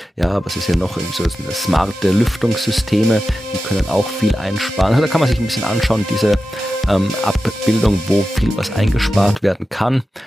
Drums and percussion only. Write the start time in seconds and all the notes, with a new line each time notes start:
0.23 kick
0.49 open hi-hat
0.74 kick
0.99 open hi-hat
1.25 kick
1.50 open hi-hat
1.76 kick
2.02 open hi-hat
2.27 kick
2.51 open hi-hat
2.78 kick
3.03 open hi-hat
3.29 kick
3.54 open hi-hat
3.79 kick
4.05 open hi-hat
4.30 kick
4.56 open hi-hat
4.81 kick
5.06 open hi-hat
5.32 kick
5.57 open hi-hat
5.83 kick
6.08 open hi-hat
6.34 kick
6.59 open hi-hat
6.84 kick
7.10 open hi-hat
7.35 kick
7.62 open hi-hat
7.86 kick
8.11 open hi-hat
8.37 kick, closed hi-hat
8.50 closed hi-hat
8.63 finger snap, open hi-hat
8.76 closed hi-hat
8.87 kick, closed hi-hat
9.02 closed hi-hat
9.13 open hi-hat
9.27 closed hi-hat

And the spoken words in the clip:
Ja, was ist ja noch so eine smarte Lüftungssysteme, die können auch viel einsparen. Also da kann man sich ein bisschen anschauen, diese ähm, Abbildung, wo viel was eingespart werden kann.